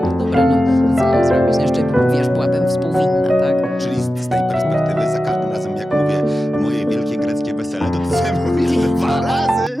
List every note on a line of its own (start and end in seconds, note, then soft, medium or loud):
0.03 1.92 F2 soft
0.19 0.49 A3 soft
0.34 0.98 C3 soft
0.34 0.97 A4 medium
0.34 0.95 F5 medium
0.51 0.82 A3 soft
0.67 1.62 C4 soft
0.84 1.13 A3 soft
0.98 1.30 C3 medium
0.98 1.15 G4 medium
0.98 1.14 E5 medium
1.13 1.45 A3 soft
1.13 1.30 F4 medium
1.13 1.31 D5 medium
1.31 1.95 C3 soft
1.31 1.93 F4 medium
1.31 1.98 C5 medium
1.47 1.78 A3 soft
1.63 1.95 C4 soft
1.79 1.96 A3 soft
1.94 3.92 B2 medium
1.94 3.25 F#4 soft
1.94 3.23 B4 medium
2.11 2.43 C#4 soft
2.29 2.60 F#3 soft
2.44 2.76 C#4 soft
2.61 2.93 F#3 soft
2.78 3.11 C#4 soft
2.94 3.28 F#3 medium
2.94 3.26 F#5 medium
3.13 3.45 C#4 soft
3.29 3.63 F#3 soft
3.29 3.61 D#5 medium
3.47 3.78 C#4 soft
3.63 3.96 F#3 soft
3.63 3.95 C#5 medium
3.80 3.96 C#4 soft
3.97 5.88 B2 soft
4.31 5.27 F#3 soft
4.31 4.53 F#5 medium
4.54 4.76 E5 medium
4.64 5.88 D#3 soft
4.74 4.94 D#5 medium
4.96 5.89 F#4 soft
4.96 5.30 E5 medium
5.27 5.90 F#3 soft
5.27 5.87 F#5 medium
5.91 7.76 D3 soft
5.91 6.83 F#4 soft
5.91 6.51 D5 medium
6.23 6.86 A3 soft
6.53 7.17 D4 soft
6.53 7.13 D5 medium
6.87 7.77 A3 soft
7.19 7.79 D4 soft
7.81 9.67 F2 medium
8.11 9.06 C3 medium
8.11 9.03 A4 soft
8.11 9.05 F5 medium
8.45 9.67 F3 soft
8.76 9.67 A3 soft
9.08 9.67 C3 soft
9.08 9.30 F5 medium
9.29 9.49 G5 medium
9.49 9.67 A5 medium